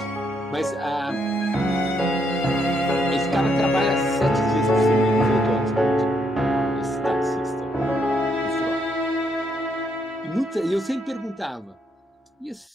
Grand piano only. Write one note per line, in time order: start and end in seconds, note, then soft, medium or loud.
0.00 1.50 C#2 medium
0.00 0.43 G#2 medium
0.00 0.16 G#4 medium
0.16 0.90 G#4 medium
0.62 1.36 C#5 medium
1.09 1.54 E4 medium
1.54 1.97 C#2 medium
1.54 1.97 C#3 medium
1.98 2.39 C#4 soft
1.98 2.40 G#4 medium
1.98 2.40 B4 medium
2.44 2.87 C#2 medium
2.44 2.87 C#3 medium
2.88 3.29 C#4 medium
2.88 3.29 G#4 medium
2.88 3.29 B4 medium
3.33 3.76 C#2 medium
3.33 3.76 C#3 medium
3.77 4.18 C#4 medium
3.77 4.18 G#4 medium
3.77 4.18 B4 medium
4.21 4.67 C#2 medium
4.21 4.67 C#3 medium
4.68 5.16 C#4 medium
4.68 5.17 F#4 medium
4.68 5.17 A4 medium
5.20 5.75 C#2 medium
5.20 5.75 C#3 medium
5.76 6.32 C#4 medium
5.76 6.33 F#4 medium
5.76 6.33 A4 medium
6.36 7.02 C#2 medium
6.36 7.02 C#3 medium
7.04 7.70 C#4 medium
7.04 7.70 F#4 medium
7.04 7.71 A4 medium
7.74 11.17 C#2 medium
7.81 11.24 C#3 medium
7.88 11.31 C#4 medium
7.95 11.38 E4 medium
8.02 11.45 G#4 medium
8.09 11.52 E5 medium